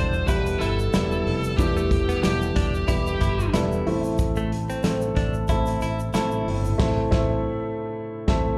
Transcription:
Already playing: fingered electric bass E1, upright piano B2 E3 G3 B3 E4 G4 A4, clean electric guitar D4, lead electric guitar C5
0.13 shaker
0.27 fingered electric bass E1, upright piano G3 B3 E4 G4, clean electric guitar E4, lead electric guitar B4, kick, closed hi-hat, shaker
0.46 closed hi-hat, shaker
0.59 fingered electric bass G1, clean electric guitar E4, lead electric guitar A4, closed hi-hat, shaker
0.79 shaker
0.93 fingered electric bass E1, upright piano G3 B3 E4 G4, clean electric guitar E4, snare, closed hi-hat, shaker
1.11 shaker
1.27 fingered electric bass F1, open hi-hat
1.44 shaker
1.57 fingered electric bass E1, upright piano E3 G3 B3 E4 A4, lead electric guitar G4, kick, closed hi-hat, shaker
1.77 clean electric guitar A3, shaker
1.91 kick, closed hi-hat
2.09 clean electric guitar B3, closed hi-hat, shaker
2.23 fingered electric bass E1, upright piano G3 B3 E4 G4, lead electric guitar G4, snare, closed hi-hat, shaker
2.42 shaker
2.56 fingered electric bass E1, clean electric guitar D4, kick, snare, closed hi-hat
2.74 shaker
2.88 fingered electric bass E1, upright piano G3 B3 E4 G4, clean electric guitar E4, kick, closed hi-hat, shaker
3.07 shaker
3.21 fingered electric bass G1, clean electric guitar E4, kick, closed hi-hat, shaker
3.40 shaker
3.53 fingered electric bass E1, upright piano G3 B3 E4 A4, clean electric guitar E4, snare, closed hi-hat, shaker
3.72 shaker
3.86 fingered electric bass A1, upright piano A2 A3 C4 E4 A4, open hi-hat
4.04 shaker
4.18 kick, closed hi-hat, shaker
4.36 clean electric guitar A3, shaker
4.52 closed hi-hat
4.70 clean electric guitar C4, closed hi-hat, shaker
4.83 fingered electric bass A1, upright piano A3 C4 E4 A4, snare, closed hi-hat, shaker
5.01 shaker
5.16 fingered electric bass A1, clean electric guitar D4, kick, snare, closed hi-hat
5.34 shaker
5.48 fingered electric bass A1, upright piano A3 C4 E4 A4, clean electric guitar E4, kick, closed hi-hat, shaker
5.66 closed hi-hat, shaker
5.81 fingered electric bass A1, clean electric guitar E4, closed hi-hat, shaker
5.99 shaker
6.14 fingered electric bass A1, upright piano A3 C4 E4 A4, clean electric guitar E4, snare, closed hi-hat, shaker
6.31 shaker
6.48 fingered electric bass G1, upright piano A2, open hi-hat
6.65 shaker
6.78 fingered electric bass A1, upright piano A3 C4 E4 A4, kick, snare, crash
7.11 fingered electric bass A1, upright piano A3 C4 E4 A4, kick, snare
8.27 fingered electric bass A1, upright piano A3 C4 E4 A4 E5, kick, snare

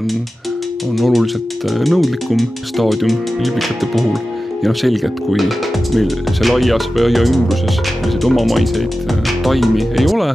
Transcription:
0.09 closed hi-hat
0.27 closed hi-hat
0.45 kalimba F4, closed hi-hat
0.62 closed hi-hat
0.80 closed hi-hat
0.98 kalimba F4, closed hi-hat
1.15 closed hi-hat
1.33 closed hi-hat
1.50 closed hi-hat
1.68 kalimba G#4, closed hi-hat
1.86 closed hi-hat
2.03 closed hi-hat
2.21 kalimba C4, closed hi-hat
2.39 closed hi-hat
2.56 closed hi-hat
2.74 kalimba F4, closed hi-hat
2.92 string section F3, closed hi-hat
2.97 string section A#3
3.09 closed hi-hat
3.27 kalimba F4, closed hi-hat
3.38 string section D#4
3.45 closed hi-hat
3.61 string section G#4, clap, closed hi-hat
3.80 kalimba F4, closed hi-hat
3.98 closed hi-hat
4.15 closed hi-hat
4.51 kalimba G#4
5.04 kalimba C4
5.21 kalimba G#4
5.39 snare
5.51 snare
5.57 kalimba G#4
5.63 snare
5.74 detuned saw bass F1, kalimba F4, kick, closed hi-hat
5.85 shaker
5.92 closed hi-hat
6.10 closed hi-hat
6.27 kick, closed hi-hat
6.45 detuned saw bass F1, kalimba F4, clap, closed hi-hat
6.62 kick, closed hi-hat
6.80 cross-stick, closed hi-hat
6.98 kalimba A#4, closed hi-hat
7.15 detuned saw bass F2, kick, closed hi-hat
7.25 shaker
7.33 closed hi-hat
7.51 kalimba C5, closed hi-hat
7.68 kick, closed hi-hat
7.78 cross-stick
7.86 detuned saw bass F1, clap, closed hi-hat
8.03 kalimba F4, kick, cross-stick, closed hi-hat
8.21 closed hi-hat
8.31 cross-stick
8.39 closed hi-hat
8.49 shaker
8.56 detuned saw bass F1, kalimba F4, kick, closed hi-hat
8.66 shaker
8.74 closed hi-hat
8.92 closed hi-hat
9.09 kick, closed hi-hat
9.27 detuned saw bass F1, kalimba F4, clap, closed hi-hat
9.45 kick, closed hi-hat
9.63 cross-stick, closed hi-hat
9.80 kalimba A#4, closed hi-hat
9.98 detuned saw bass F2, kick, closed hi-hat
10.08 shaker

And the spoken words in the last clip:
on on oluliselt äh, nõudlikum staadium liblikate puhul ja noh, selge, et kui meil seal aias või aia ümbruses selliseid omamaiseid äh, taimi ei ole,